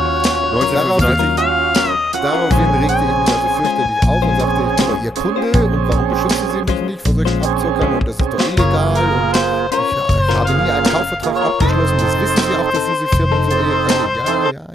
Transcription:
Already playing: D#2 C#4 F4 F#4 C#5
0.05 muted clean electric guitar stroke
0.24 snare, closed hi-hat, tambourine
0.43 muted clean electric guitar stroke
0.61 F#3 C#4 F4 A#4, closed hi-hat
0.81 muted clean electric guitar stroke
0.99 D#2 F5, muted clean electric guitar stroke, kick, closed hi-hat
1.19 F#3 C#4 F4 A#4
1.37 C#4 F4 F#4 F5, muted clean electric guitar stroke, closed hi-hat
1.75 F#3 C#4 F4 A#4, snare, closed hi-hat, tambourine
1.91 D#5
1.95 muted clean electric guitar stroke
2.13 C#4 F4 F#4 F#5, muted clean electric guitar stroke, closed hi-hat
2.33 C#4 F4 A#4
2.51 A#1 G#3 C4 C#4 F4 G#4 C5 G#5, kick, closed hi-hat
2.71 muted clean electric guitar stroke
2.89 G#5, closed hi-hat
3.09 muted clean electric guitar stroke
3.26 snare, closed hi-hat, tambourine
3.46 muted clean electric guitar stroke
3.64 G#3 C#4 F4 C5, closed hi-hat
3.85 muted clean electric guitar stroke, muted fingered electric bass stroke
4.02 A#1, muted clean electric guitar stroke, kick, closed hi-hat
4.22 G#3 C#4 F4 C5
4.40 C4 C#4 G#4, muted clean electric guitar stroke, closed hi-hat
4.78 G#3 C#4 F4 C5, snare, closed hi-hat, tambourine
4.98 muted clean electric guitar stroke
5.16 C4 C#4 G#4, muted clean electric guitar stroke, closed hi-hat
5.36 C#4 F4 C5
5.54 A#1 C4 C#4 G#4, kick, closed hi-hat
5.74 muted clean electric guitar stroke
5.92 kick, closed hi-hat
6.12 muted clean electric guitar stroke
6.29 snare, closed hi-hat, tambourine
6.50 muted clean electric guitar stroke
6.67 G#3 C#4 F4 C5, kick, closed hi-hat
6.88 muted clean electric guitar stroke
7.05 A#1, muted clean electric guitar stroke, kick, closed hi-hat
7.25 G#3 C#4 F4 C5, snare
7.43 C4 C#4 G#4, muted clean electric guitar stroke, closed hi-hat
7.81 G#3 C#4 F4 C5, kick
8.01 muted clean electric guitar stroke, kick
8.19 C4 C#4 G#4, muted clean electric guitar stroke, kick
8.39 C#4 F4 C5, snare
8.57 F#1 A#3 C#4 F4 G#4 A#4 C#5, kick, closed hi-hat
8.77 muted clean electric guitar stroke
8.95 A#4, closed hi-hat
9.15 muted clean electric guitar stroke
9.33 C5, snare, closed hi-hat, tambourine
9.53 muted clean electric guitar stroke
9.72 C#4 F4 A#4 C#5, closed hi-hat
9.91 muted clean electric guitar stroke, muted fingered electric bass stroke
10.09 F#1, muted clean electric guitar stroke, kick, closed hi-hat
10.22 C5
10.29 C#4 F4 A#4, snare
10.47 A#3 F4 G#4 F5, muted clean electric guitar stroke, closed hi-hat
10.84 C#4 F4 A#4, snare, closed hi-hat, tambourine
11.04 muted clean electric guitar stroke
11.22 A#3 F4 G#4, muted clean electric guitar stroke, closed hi-hat
11.36 C#5
11.41 F4 A#4
11.60 F1 C4 D#4 A4 C5, kick, closed hi-hat
11.80 muted clean electric guitar stroke
11.99 closed hi-hat
12.18 muted clean electric guitar stroke
12.36 snare, closed hi-hat, tambourine
12.56 muted clean electric guitar stroke
12.74 C4 D#4 A4, closed hi-hat
12.94 muted clean electric guitar stroke
13.12 F1, muted clean electric guitar stroke, kick, closed hi-hat
13.32 C4 D#4 A4
13.51 C4 D#4 A4, closed hi-hat
13.88 C4 D#4 A4, snare, closed hi-hat, tambourine
14.08 muted clean electric guitar stroke
14.26 C4 D#4 A4, muted clean electric guitar stroke, closed hi-hat
14.46 D#4 A4

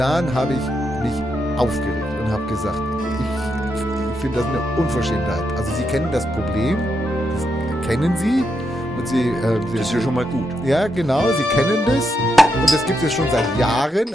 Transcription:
Already playing: C2 C3 C4 D#4 G4
0.02 C5
0.32 D2 A3 D4 F4 F5
0.37 D2
0.68 G5
1.01 F5
1.34 D#5
1.68 D5
2.02 C5
2.37 D5
2.99 A3 E4 A4
3.03 C#2 E4 A4 E5
3.37 F#5
3.70 E5
4.33 D2 A3 F4 A4
4.37 D2 F4 D5
5.04 C5
5.38 D5
5.66 D#2 G3 C4 D#4 G4 D#5
5.71 D#2 C4
6.05 F5
6.38 D#5
6.72 D5
7.06 C5
7.39 A#4
7.72 A4
8.07 G4
8.37 A#3 D4
8.41 F1 F2 F3 A#3 F4
9.77 A3 C4 F4
9.81 A3
11.14 A#3 D4 F4
11.18 A#1 A#2 F4 D5 D6
11.36 D4
11.52 A#1 A#2 F4
11.69 D4
11.86 A#1 A#2 F4 A#4 A#5
12.03 D4
12.20 A#1 A#2 F4
12.37 D4
12.50 A3 C4 D#4 A4 A5
12.54 C2 C3 A4
12.70 D#4
12.87 C2 C3 C4 G4 G5
13.04 D#4
13.20 C2 C3 C4 F4 F5
13.37 D4 D#4 D5
13.55 C2 C3 C4 D#4 D#5
13.71 D#4

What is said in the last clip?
dann habe ich mich aufgeregt und habe gesagt, ich, ich finde das eine Unverschämtheit. Also Sie kennen das Problem, das kennen Sie und Sie, äh, Sie Das ist ja schon mal gut. ja, genau, sie kennen das. Und das gibt es schon seit Jahren.